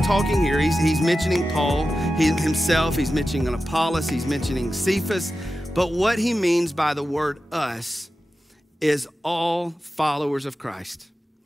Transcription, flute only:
0.01 A#5
0.35 G#5
1.03 E5
1.38 D#5 F#5
1.65 A#5
1.71 A#5
1.75 G#5

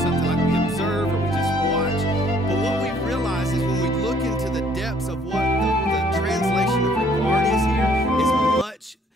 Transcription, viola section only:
Already playing: A3 D4
0.25 A3 D4
0.78 C4 E4
1.32 C4 E4
1.87 B3 D4
2.99 C4 E4
3.58 C4 E4
5.30 G3 E4
5.87 G4
6.42 B3 G4
6.97 F4
7.52 A3 E4
8.08 D4
8.35 E4

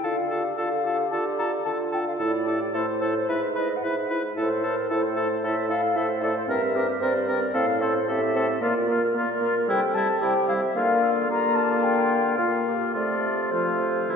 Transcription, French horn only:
0.04 F4
0.31 F4
0.58 F4
0.85 F4
1.12 F4
1.39 F4
1.66 F4
1.93 F4
2.21 E4
2.47 E4
2.75 E4
3.03 E4
3.29 E4
3.57 E4
3.84 E4
4.11 E4
4.37 E4
4.64 E4
4.91 E4
5.16 E4
5.44 E4
5.69 E4
5.96 E4
6.21 E4
6.47 C4
6.74 C4
7.01 C4
7.27 C4
7.54 C4
7.80 C4
8.09 C4
8.35 C4
8.61 A#3
8.88 A#3
9.14 A#3
9.41 A#3
9.67 G3
9.95 G3
10.22 G3
10.48 G3
10.75 A#3
11.29 A#3
12.38 A#3
12.95 A3
13.53 F3
14.09 E3

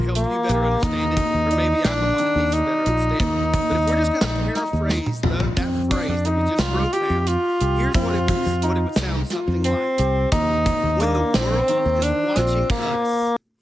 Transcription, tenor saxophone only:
0.15 A#3
0.83 D#4
1.85 D4
2.53 D#4
3.20 D#4
5.91 D4
6.09 D4
6.26 D#4
6.59 F4
6.93 G4
7.20 G4
7.27 F4
7.95 F4
9.64 C4
10.32 D#4
11.01 A#3
11.35 C4
12.02 D4
12.37 C4
12.71 A#3

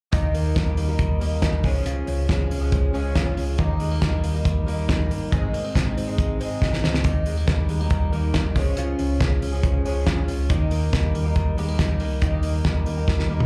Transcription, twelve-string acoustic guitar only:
0.12 D#3 A#3 D#4 G4
0.55 D#3 A#3 D#4 G4
0.88 D#3 A#3 D#4 G4
1.20 D#3 A#3 D#4 G4
1.52 A#3 D#4 G4
1.63 C#3 F3 G#3 C#4 G#4
2.27 F3 G#3 C#4 G#4
2.61 C#3 F3 G#3 C#4 G#4
2.93 C#3 F3 G#3 C#4 G#4
3.25 G#3 C#4 G#4
3.58 D#3 A#3 D#4 G4
4.02 D#3 A#3 D#4 G4
4.34 D#3 A#3 D#4 G4
4.66 D#3 A#3 D#4 G4
4.99 A#3 D#4 G4
5.31 G#2 D#3 G#3 C4 D#4 G#4
5.74 G#3 C4 D#4 G#4
6.07 G#2 D#3 G#3 C4 D#4 G#4
6.39 G#2 D#3 G#3 C4 D#4 G#4
6.71 G#3 C4 D#4 G#4
7.03 D#3 A#3 D#4 G4
7.47 D#3 A#3 D#4 G4
7.79 D#3 A#3 D#4 G4
8.12 D#3 A#3 D#4 G4
8.44 A#3 D#4 G4
8.56 C#3 F3 G#3 C#4 G#4
9.20 F3 G#3 C#4 G#4
9.52 C#3 F3 G#3 C#4 G#4
9.85 C#3 F3 G#3 C#4 G#4
10.17 G#3 C#4 G#4
10.49 D#3 A#3 D#4 G4
10.91 D#3 A#3 D#4 G4
11.24 D#3 A#3 D#4 G4
11.57 D#3 A#3 D#4 G4
11.89 A#3 D#4 G4
12.22 D#3 A#3 D#4 G4
12.64 D#3 A#3 D#4 G4
12.97 D#3 A#3 D#4 G4
13.29 D#3 A#3 D#4 G4

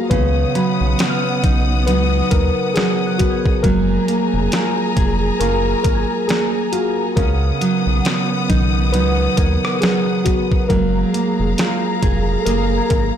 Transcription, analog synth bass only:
0.11 C#2
0.81 B1
1.44 B1
1.88 C#2
2.32 D#2
3.64 F#1
4.34 F1
4.97 F1
5.40 F#1
5.85 G#1
7.17 C#2
7.87 B1
8.50 B1
8.94 C#2
9.38 D#2
10.70 F#1
11.40 F1
12.03 F1
12.46 F#1
12.91 G#1

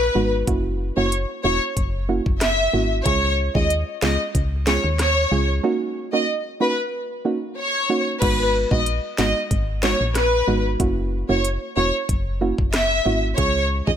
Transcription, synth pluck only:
0.15 G#3 B3 D#4 F#4
0.47 A#3 C#4 E4 F#4
0.97 A#3 C#4 E4 F#4
1.44 A#3 C#4 E4 F#4
2.08 A#3 C#4 E4 F#4
2.73 A#3 C#4 E4 F#4
3.05 G#3 C#4 F4 G#4
3.55 G#3 C#4 F4 G#4
4.02 G#3 C#4 F4 G#4
4.67 G#3 C#4 F4 G#4
5.31 G#3 C#4 F4 G#4
5.63 A#3 C#4 D#4 F#4
6.13 A#3 C#4 D#4 F#4
6.60 A#3 C#4 D#4 F#4
7.25 A#3 C#4 D#4 F#4
7.89 A#3 C#4 D#4 F#4
8.22 G#3 B3 D#4 F#4
8.71 G#3 B3 D#4 F#4
9.18 G#3 B3 D#4 F#4
9.83 G#3 B3 D#4 F#4
10.47 G#3 B3 D#4 F#4
10.80 A#3 C#4 E4 F#4
11.29 A#3 C#4 E4 F#4
11.76 A#3 C#4 E4 F#4
12.41 A#3 C#4 E4 F#4
13.05 A#3 C#4 E4 F#4
13.38 G#3 C#4 F4 G#4
13.87 G#3 C#4 F4 G#4

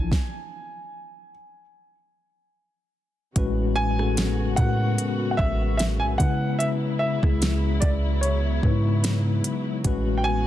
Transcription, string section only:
3.36 C#3 F#3 B3 F#4
6.19 E4
7.82 B3
9.85 C#3 B3 F#4

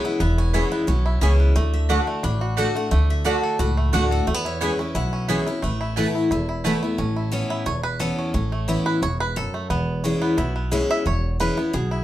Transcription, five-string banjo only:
Already playing: B3 C#4
0.04 E4
0.20 B3
0.38 C#4
0.54 E4
0.72 B3
0.88 C#4
1.06 E4
1.22 E4
1.40 B3
1.56 A3
1.89 F#4
2.07 A3
2.23 D4
2.41 F#4
2.57 A4
2.75 A3
2.91 A3
3.25 D4
3.43 A4
3.59 F#4
3.77 A3
3.93 D4
4.11 A4
4.27 A3
4.34 B3
4.45 E4
4.61 B3
4.79 C#4
4.95 E4
5.13 C#4
5.28 B3
5.46 E4
5.62 A3
5.81 E4
5.97 A3
6.15 E4
6.31 E4
6.49 E4
6.65 A3
6.83 E4
6.99 C#4
7.16 E4
7.33 A4
7.50 E4
7.66 C#5
7.83 B4
8.00 A4
8.18 C#4
8.34 C#4
8.52 A3
8.68 E4
8.86 B4
9.03 C#5
9.20 B4
9.37 A4
9.54 A3
9.70 B3
10.04 C#4
10.22 B3
10.38 E4
10.56 B3
10.72 E4
10.91 E5
11.07 C#5
11.40 B4
11.58 B3
11.74 G#4
11.91 E4

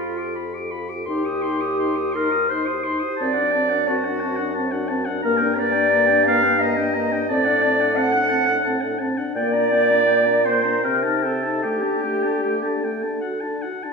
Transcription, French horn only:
0.00 F4
0.17 G4
0.36 F4
0.54 G4
0.72 F4
0.90 G4
1.07 D#4
1.25 G4
1.43 D#4
1.62 G4
1.79 D#4
1.97 G4
2.15 D#4
2.33 G4
2.51 D#4
2.68 G4
2.85 D#4
3.05 G4
3.21 C4
3.38 D4
3.55 C4
3.72 D4
3.88 C4
4.06 D4
4.22 C4
4.39 D4
4.56 C4
4.73 D4
4.91 C4
5.08 D4
5.25 A#3
5.42 D4
5.59 A#3
5.75 D4
5.93 A#3
6.09 D4
6.28 A#3
6.45 D4
6.61 A#3
6.78 D4
6.96 A#3
7.12 D4
7.30 C4
7.46 D4
7.63 C4
7.79 D4
7.96 C4
8.13 D4
8.30 C4
8.49 D4
8.66 C4
8.83 D4
9.01 C4
9.18 D4
9.37 A#3
9.55 D4
9.73 A#3
9.91 D4
10.08 A#3
10.28 D4
10.47 A#3
10.66 D4
10.84 C4
11.03 D#4
11.24 C4
11.43 D#4
11.64 A3
11.83 D4
12.04 A3
12.25 D4
12.45 A3
12.64 D4
12.83 A3
13.04 D4
13.23 F#4
13.44 D4
13.64 F#4
13.84 D4

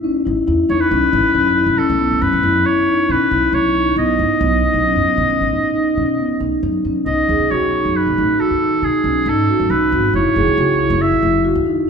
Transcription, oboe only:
0.70 C#5
0.80 B4
1.78 A4
2.22 B4
2.66 C#5
3.11 B4
3.54 C#5
3.98 D#5
7.06 D#5
7.51 C#5
7.96 B4
8.40 A4
8.84 G#4
9.28 A4
9.70 B4
10.15 C#5
11.01 E5

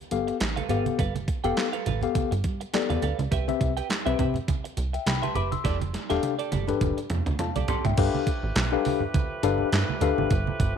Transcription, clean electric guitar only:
0.27 muted clean electric guitar stroke
0.40 muted clean electric guitar stroke
0.56 A4 B4 F5
0.69 A4 B4 F5
0.86 muted clean electric guitar stroke
0.99 A4 B4 F5
1.15 muted clean electric guitar stroke
1.28 muted clean electric guitar stroke
1.44 A4 B4 G5
1.73 A4 B4 F5
1.86 A4 B4 F5
2.02 muted clean electric guitar stroke
2.15 muted clean electric guitar stroke
2.31 muted clean electric guitar stroke
2.61 muted clean electric guitar stroke
2.74 muted clean electric guitar stroke
2.90 A4 B4 F5
3.02 A4 B4 F5
3.19 muted clean electric guitar stroke
3.31 G4 B4 E5
3.48 muted clean electric guitar stroke
3.60 muted clean electric guitar stroke
3.77 G4 B4 G5
3.90 muted clean electric guitar stroke
4.06 G4 B4 E5
4.19 G4 B4 E5
4.35 muted clean electric guitar stroke
4.48 muted clean electric guitar stroke
4.64 muted clean electric guitar stroke
4.93 muted clean electric guitar stroke
5.06 muted clean electric guitar stroke
5.22 G4 B4 E5
5.35 G4 B4 E5
5.51 muted clean electric guitar stroke
5.64 G4 A4 D5
5.80 muted clean electric guitar stroke
5.93 muted clean electric guitar stroke
6.10 G4 A4 E5
6.23 muted clean electric guitar stroke
6.39 G4 A4 D5
6.52 G4 A4 D5
6.68 muted clean electric guitar stroke
6.81 muted clean electric guitar stroke
6.97 muted clean electric guitar stroke
7.27 muted clean electric guitar stroke
7.40 muted clean electric guitar stroke
7.56 G4 A4 D5
7.68 G4 A4 D5
7.85 muted clean electric guitar stroke

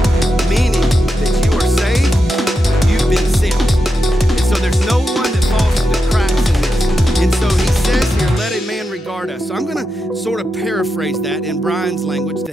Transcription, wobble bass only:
0.22 E1
1.21 D1
1.43 C1
1.60 B1
1.95 B1
2.99 E1
3.98 D1
4.20 C1
4.38 B1
5.77 E1
7.15 B1
7.50 E1

